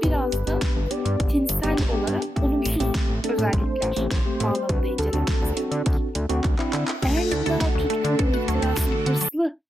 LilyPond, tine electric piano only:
\new Staff \with { instrumentName = "Tine electric piano" } { \time 4/4 \key d \mixolydian \tempo 4 = 103 <b d' g'>8 r16 <b d' g'>8 r16 <b d' g'>8. r8 <b d' g'>16 r16 <b d' g'>8 r16 | <a c' g'>8 r16 <a c' g'>8 r16 <a c' d'>8. r8 <a c' g'>16 r16 <a c' g'>8 r16 | <c' d' fis'>8 r16 <c' d' fis'>8 r16 <c' d' fis'>8. r8 <c' d' fis'>16 r16 <c' d' e'>8 r16 | <a d' fis'>8 r16 <a d' fis'>8 r16 <a d' a'>8 r16 <a d' fis'>8 r16 <a d' fis'>8. r16 | }